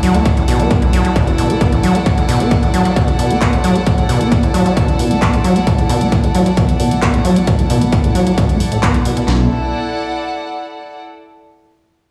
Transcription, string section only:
Already playing: E4 A4 D5 F#5
9.28 E4
9.35 A4
9.42 D5
9.48 F#5

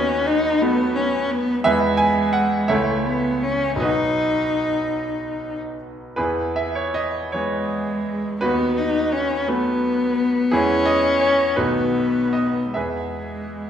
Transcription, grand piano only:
Already playing: D#2 D#4 F#4 B4
0.61 F#3 A3 B3
1.64 E2 E3 G#3 B3 G#4 B4 E5
1.97 G#5
2.33 F#5
2.68 C#2 E3 A3 A4 C#5 E5
3.76 B1 F#3 B3 D#5
3.81 F#4 B4
6.16 E2 E4 G#4 B4
6.56 E5
6.75 C#5
6.94 D#5
7.32 E3 G#3 B3 C#5
8.41 D#2 D#4 F#4 B4
9.47 F#3 A3 B3
10.51 E2 E3 G#3 B3 E4 G#4
10.86 D#5
11.21 C#5
11.56 B1 D#3 A3 B3 D#4 F#4 B4
12.33 D#5
12.74 E2 G#4 B4 E5

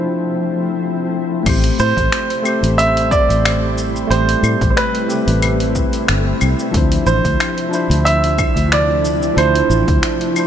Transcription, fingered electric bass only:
1.46 A1
1.80 A2
1.97 A1
2.63 A1
3.29 A1
4.10 A1
4.43 A2
4.62 A1
5.27 A1
6.09 G1
6.42 C2
6.74 D2
7.06 A1
7.25 D2
7.90 D2
8.56 D2
9.37 D2
9.70 A1
9.88 D2

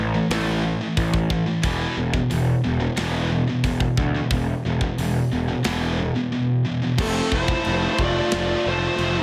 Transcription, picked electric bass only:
Already playing: A1
0.30 A1
0.97 A1
1.64 E1
1.97 E1
2.32 E1
2.67 E1
2.98 E1
3.64 E1
3.97 D2
4.31 E1
4.66 E1
4.99 E1
5.33 E1
5.66 E1
6.98 F1
7.32 F1
7.67 F1
7.99 F1
8.34 F1
8.66 F1
8.99 F1

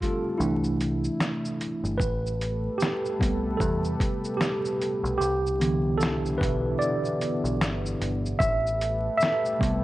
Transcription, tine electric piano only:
Already playing: G3 A3 D4 G4 A4
0.00 F4
0.38 E3 A3 D4 E4
1.98 B4
2.78 G4
3.19 C3 G3 B3
3.57 A4
4.37 G4
5.18 G4
5.60 D3 E3 B3
5.98 A4
6.38 B4
6.79 D5
8.39 E5
9.18 E5
9.59 C3 G3 B3

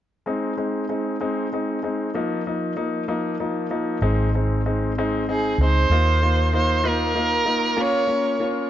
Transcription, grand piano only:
0.26 G#3 C4 D#4
0.57 G#3 C4 D#4
0.89 G#3 C4 D#4
1.21 G#3 C4 D#4
1.53 G#3 C4 D#4
1.83 G#3 C4 D#4
2.14 F3 A#3 D#4
2.47 F3 A#3 D#4
2.76 F3 A#3 D#4
3.08 F3 A#3 D#4
3.40 F3 A#3 D#4
3.70 F3 A#3 D#4
4.02 G#3 C4 D#4
4.35 G#3 C4 D#4
4.66 G#3 C4 D#4
4.98 G#3 C4 D#4
5.28 G#3 C4 D#4
5.61 G#3 C4 D#4
5.91 A#3 D#4 F4
6.22 A#3 D#4 F4
6.53 A#3 D#4 F4
6.84 A#3 D#4 F4
7.15 A#3 D#4 F4
7.45 A#3 D#4 F4
7.77 A#3 C#4 F4
8.07 A#3 C#4 F4
8.40 A#3 C#4 F4

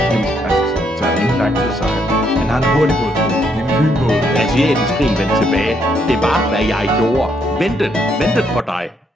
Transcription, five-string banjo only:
Already playing: G3 B3 D4
0.10 G4
0.23 D4
0.37 B3
0.49 G3
0.63 D4
0.76 E4
1.02 E4
1.16 G#3
1.29 E4
1.43 G#3
1.56 B3
1.70 G#3
1.82 G3
1.88 A3
1.96 E4
2.09 E3
2.23 E4
2.36 A3
2.50 C#4
2.62 A3
2.76 E4
2.89 A3
3.03 E4
3.16 A3
3.30 G4
3.43 E4
3.56 C#4
3.69 A3
3.83 E4
3.96 G#3
4.10 D4
4.22 D3
4.36 D4
4.49 G#3
4.63 B3
4.75 G#3
4.89 D4
5.02 G3
5.08 A3
5.16 E4
5.29 C#4
5.43 E3
5.55 A3
5.69 G4
5.82 C#4
5.96 G4
6.08 A3
6.22 D4
6.35 A3
6.49 D4
6.62 D4
6.75 D4
6.88 A3
7.02 D4
7.15 D4
7.29 A3
7.42 D4
7.56 D4
7.68 D4
7.82 D4
7.95 A3
8.08 D4
8.21 A3
8.27 B3
8.35 D#4
8.48 B3

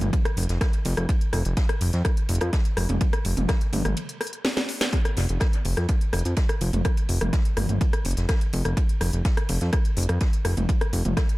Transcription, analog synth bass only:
0.01 G1
0.37 F1
0.49 F1
0.85 F1
0.97 F1
1.33 F1
1.45 F1
1.81 F1
1.94 F2
2.29 F1
2.42 F2
2.77 F1
2.89 F1
3.25 F1
3.37 F1
3.73 G1
3.85 G1
5.17 F1
5.30 F1
5.65 F1
5.77 F2
6.13 F1
6.25 F2
6.61 F1
6.73 F1
7.09 F1
7.21 F1
7.57 G1
7.69 G1
8.05 F1
8.17 F1
8.53 F1
8.65 F1
9.01 F1
9.13 F1
9.49 F1
9.62 F2
9.97 F1
10.09 F2
10.45 F1
10.57 F1
10.93 F1
11.05 F1

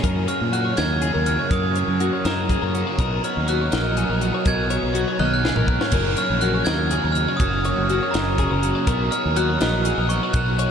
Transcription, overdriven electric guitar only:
0.02 F#2 C#3 F#3 A#3 C#4
0.26 F#3 A#3 C#4
0.50 C#3 F#3 A#3 C#4
0.75 F#3 A#3 C#4
1.01 C#3 F#3 A#3 C#4
1.25 F#3 A#3 C#4
1.49 F#2 C#3 F#3 A#3 C#4
1.74 F#3 A#3 C#4
1.98 C#3 F#3 A#3 C#4
2.23 F#3 A#3 C#4
2.48 C#3 F#3 A#3 C#4
2.73 F#3 A#3 C#4
2.97 B2 F#3 B3 D#4
3.22 F#3 B3 D#4
3.45 B2 F#3 B3 D#4
3.71 F#3 B3 D#4
3.95 B2 F#3 B3 D#4
4.20 F#3 B3 D#4
4.44 B2 F#3 B3 D#4
4.69 F#3 B3 D#4
4.93 B2 F#3 B3 D#4
5.18 F#3 B3 D#4
5.43 B2 F#3 B3 D#4
5.67 F#3 B3 D#4
5.91 F#2 C#3 F#3 A#3 C#4
6.16 F#3 A#3 C#4
6.41 C#3 F#3 A#3 C#4
6.65 F#3 A#3 C#4
6.89 C#3 F#3 A#3 C#4
7.14 F#3 A#3 C#4
7.39 F#2 C#3 F#3 A#3 C#4
7.63 F#3 A#3 C#4
7.88 C#3 F#3 A#3 C#4
8.12 F#3 A#3 C#4
8.37 C#3 F#3 A#3 C#4
8.61 F#3 A#3 C#4
8.86 B2 F#3 B3 D#4
9.11 F#3 B3 D#4
9.35 B2 F#3 B3 D#4
9.60 F#3 B3 D#4
9.84 B2 F#3 B3 D#4
10.09 F#3 B3 D#4
10.33 B2 F#3 B3 D#4
10.58 F#3 B3 D#4

